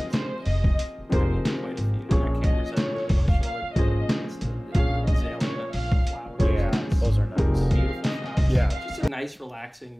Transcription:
Already playing: F3 C4 D#4 G4 G#4 A#4
0.00 closed hi-hat
0.13 C5, snare, closed hi-hat
0.45 F1 D#5, open hi-hat
0.64 kick
0.79 closed hi-hat
0.98 muted upright bass stroke
1.09 F1 F3 C4 D#4 G4 G#4 A#4 C5, kick, closed hi-hat
1.45 snare, closed hi-hat
1.77 G#1, closed hi-hat
2.09 A#1 A#2 F3 C#4 G#4 C#5, kick, closed hi-hat
2.44 D#5, kick, closed hi-hat
2.77 C#5, snare, closed hi-hat
2.96 snare
3.09 F1, kick, open hi-hat
3.28 F5, kick
3.43 F5, closed hi-hat
3.62 muted upright bass stroke
3.75 G#1 A#2 F3 C#4 G#4 D#5, kick, closed hi-hat
3.79 C5
4.09 snare, closed hi-hat
4.41 A#1, closed hi-hat
4.75 A#1 A#2 F3 C#4 G#4 F5, kick, closed hi-hat
4.79 C#5
5.07 D#5, kick, closed hi-hat
5.40 C#5, snare, closed hi-hat
5.73 A#1 F5, open hi-hat
5.92 kick
6.07 closed hi-hat
6.26 muted upright bass stroke
6.39 F1 A#2 F3 C#4 G#4 C5 C#5, kick, closed hi-hat
6.73 snare, closed hi-hat
6.92 kick
7.05 G#1, closed hi-hat
7.35 F1 F3 C4 D#4 G4 G#4 A#4, kick, closed hi-hat
7.71 F5, kick, closed hi-hat
8.04 D#5, snare, closed hi-hat
8.24 snare
8.37 F1, kick, open hi-hat
8.55 F5, kick
8.70 F5, closed hi-hat
8.90 muted upright bass stroke
9.01 G#1 F3 C4 D#4 G4 G#4 D#5, kick, closed hi-hat

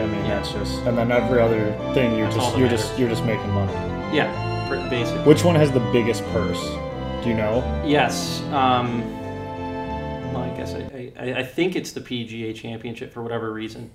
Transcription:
Already playing: E2 E3 C4 E4 G4 E5
0.20 D2 D3
0.52 C2 C3 C4 C5
0.84 B1 B2
1.12 A2 G3 C4 E4 C5 G5
1.16 A1 A2 C5
1.47 B1 B2 A3 A5
1.79 C2 C3 D4 E4 A4 D6
2.11 A1 A2
2.26 C4 C6
2.39 B3 E4 G4
2.43 G1 G2 B3 G4 B5
2.74 F1 F2 A3 A5
3.06 E1 E2 B3 G4 B5
3.39 G1 G2
3.67 F1 F2 A3 D4 F4 A4 A5
3.72 F2 A4
3.88 B3 B5
4.03 G1 G2 C4 C6
4.34 A1 A2 F4 F6
4.67 F1 F2
4.84 E4 E6
4.94 B3 E4 G#4 D6
4.99 E1 E2 D4 E4 B4
5.31 G#1 G#2 C4 C6
5.63 B1 B2 B3 D4 B5
5.96 G#1 G#2
6.24 A3 C4 C5 C6
6.28 F1 F2 C4
6.59 D2 D4 D6
6.76 C4 C6
6.92 C2 B3 E4 C5 B5
7.24 E1 E2 A3 A5
7.52 B3 D4 B4
7.57 D2 G3 D4 B4 G5
7.89 F1 F2 F3 F5
8.19 E3 G#3 D4 G#4 B4 E5
8.23 E1 E2
8.54 G#1 G#2 B3 B5
8.72 G#3 G#5
8.86 A1 A2 A3 C4 A4 C5 A5
8.90 A2
9.21 G1 G2
9.55 F1 F2
9.89 D2
10.22 E1 E2
10.55 F1 F2

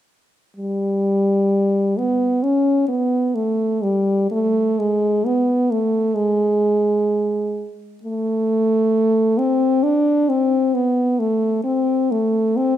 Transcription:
0.57 G3
1.98 B3
2.43 C#4
2.88 B3
3.35 A3
3.83 G3
4.31 A3
4.79 G#3
5.26 B3
5.71 A3
6.15 G#3
8.03 A3
9.38 C4
9.83 D4
10.29 C4
10.75 B3
11.19 A3
11.64 C4
12.11 A3
12.57 C4

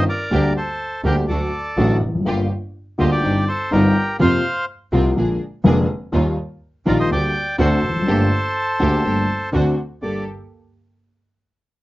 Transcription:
0.09 A#4 D5
0.31 D2 D3 G3 A#3 D4 G4
0.57 A4 C5
1.04 D2 D3 G3 A#3 D4 G4 A#4
1.28 D2 D3 F#3 A3 D4 F#4 A4 D5
1.77 A1 A2 D3 F#3 A3 D4 F#4
2.02 F1
2.09 E2
2.15 F2
2.20 F#2
2.25 G1 G2 D3 G3 A#3 F4 G4
2.98 D2 D3 G3 A#3 F4 G4 C5 D#5
3.12 G4 D5
3.23 G1 G2 D3 G3 C4 D4 D#4
3.48 A4 C5
3.71 G1 G2 D3 G3 C4 D4 D#4 G4 A#4
4.19 F2 C3 F3 A#3 C4 F4 C5 F5
4.92 C2 C3 F3 A#3 C4 F4
5.16 A#1 A#2 D3 G#3 A#3 D4 F4 G#4
5.64 F1 F2 D3 G#3 A#3 D4 F4 G#4
6.12 D#2 D#3 G3 A#3 D#4 F4
6.86 A#1 A#2 D#3 G3 A#3 D#4 F4 A#4 D5
7.00 C5 D#5
7.10 D2 D3 G3 A#3 D4 G4 D5 G5
7.58 D2 D3 A3 C4 D4 F#4 A4 C5
7.83 F1
7.89 E2
7.95 F2
8.02 F#2
8.07 G1 G2 D3 A3 A#3 G4 A4
8.79 D2 D3 A3 A#3 G4 A4
9.04 G1 G2 A3 A#3 G4 A4
9.53 D2 D3 A3 C4 D4 F#4 C5
10.02 G1 G2 A#3 G4 A4 D5

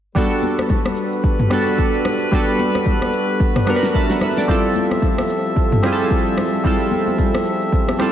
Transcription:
0.15 G3 B3 D4 F#4 A4 B4, kick, low conga, shaker
0.32 shaker
0.43 high conga, shaker
0.58 cross-stick, high conga, shaker
0.70 kick, low conga, shaker
0.85 cross-stick, high conga, shaker
0.97 shaker
1.13 shaker
1.24 kick, shaker
1.39 mid tom, high conga, shaker
1.50 G3 B3 D4 F#4 A4, cross-stick, high conga, shaker
1.67 shaker
1.78 kick, shaker
1.94 shaker
2.05 cross-stick, low conga, shaker
2.21 shaker
2.31 G3 B3 D4 F#4 A4, kick, low conga, shaker
2.48 shaker
2.59 high conga, shaker
2.75 cross-stick, high conga, shaker
2.86 kick, low conga, shaker
3.02 cross-stick, high conga, shaker
3.13 shaker
3.29 shaker
3.40 kick, shaker
3.56 cross-stick, mid tom, high conga, shaker
3.66 G3 B3 D4 F#4 A#4, cross-stick, high conga, shaker
3.76 B4
3.83 snare, shaker
3.94 E5 A5, kick, shaker
4.10 B4 F#5, snare, shaker
4.21 B4 E5, cross-stick, low conga, shaker
4.37 A4 D5, snare, shaker
4.48 F3 G3 C4 E4 F4 G4 A4 E5, kick, low conga, shaker
4.64 shaker
4.75 high conga, shaker
4.91 cross-stick, high conga, shaker
5.02 kick, low conga, shaker
5.18 cross-stick, high conga, shaker
5.30 shaker
5.45 shaker
5.56 kick, shaker
5.72 mid tom, high conga, shaker
5.83 G3 C4 E4 F4 G#4, cross-stick, high conga, shaker
5.93 A4
5.99 shaker
6.11 kick, shaker
6.26 shaker
6.37 cross-stick, low conga, shaker
6.53 shaker
6.64 G3 C4 E4 F4 A4, kick, low conga, shaker
6.80 shaker
6.91 high conga, shaker
7.07 high conga, shaker
7.18 kick, low conga, shaker
7.34 cross-stick, high conga, shaker
7.46 shaker
7.62 shaker
7.72 kick, shaker
7.88 cross-stick, high conga, shaker
7.99 G3 C4 E4 F4 A4, cross-stick, high conga, shaker

